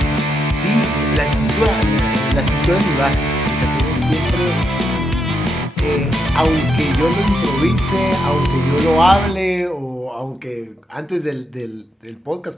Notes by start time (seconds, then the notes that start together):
0.01 D2 D3 A3 D4, kick, crash
0.18 D2 D3 A3 D4, snare, crash
0.34 crash
0.50 kick, crash
0.67 crash
0.83 D2 D3 A3 D4, snare, crash
0.99 crash
1.15 D2 D3 A3 D4, kick, crash
1.31 D2 D3 A3, kick, crash
1.49 D2 D3 A3 D4, snare, crash
1.64 A2 A3 E4 A4, kick, crash
1.82 G#2 G#3 D#4 G#4, kick, crash
1.98 A2 A3 E4 A4, kick, crash
2.13 A2 A3 E4 A4, snare, crash
2.31 D2 D3 A3, kick, crash
2.46 D2 D3 A3 D4, kick, crash
2.61 D2 D3 A3 D4, kick, crash
2.78 D2 D3 A3 D4, snare, crash
2.98 crash
3.13 kick, crash
3.30 crash
3.46 D2 D3 A3 D4, snare
3.63 floor tom
3.79 E1 E2 B2 E3, kick, open hi-hat
3.94 E1 E2 B2
4.02 G5
4.12 F1 F2 C3 F3 E5, snare, open hi-hat
4.25 B2 D5
4.29 B1 F#3 B3, kick
4.37 B4
4.45 A1 A2 E3 A3 G4, open hi-hat
4.58 E4
4.62 C2 C3 G3 C4, kick
4.69 E4
4.78 B1 B2 F#3 B3, snare, open hi-hat
4.95 E1 E2 B2
5.12 E1 E2 B2, kick, open hi-hat
5.28 G#1 G#2 D#3 G#3
5.43 E1 E2 B2 E3, snare, open hi-hat
5.61 muted picked electric bass stroke, muted distorted electric guitar stroke
5.77 F1 F2 C3 F3, kick, open hi-hat
5.94 E1 E2 B2
6.11 A1 A2 E3 A3 B4, snare, open hi-hat
6.26 E1 E2 B2 E3 D5, kick
6.36 E5
6.43 E1 E2 B2 E3 D5, kick, open hi-hat
6.58 E1 E2 E5
6.62 B2
6.69 G5
6.77 F1 F2 C3 F3 E5, snare, open hi-hat
6.91 B1 B2 F#3 B3 G5, kick
7.01 B5
7.09 A1 A2 E3 A3, open hi-hat
7.14 G5
7.24 C3 B5, kick
7.28 C2 G3 C4
7.35 D6
7.43 B1 B2 F#3 B3 B5, snare, open hi-hat
7.58 E1 E2 B2 D6
7.76 F1 F2 C3 F3 D6, kick, open hi-hat
7.89 E2 E3 B5
7.93 E1 B2
8.10 F1 F2 C3 F3, snare, open hi-hat
8.45 kick, open hi-hat
8.76 E1 E2 B2 E3, snare, open hi-hat
9.11 E1 E2 B2 E3, snare, floor tom, crash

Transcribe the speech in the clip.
Sí, la escritura, la, eh, escritura es mi base, fíjate vos siempre eh, aunque yo lo improvise, aunque yo lo hable, o aunque antes del, del, podcast,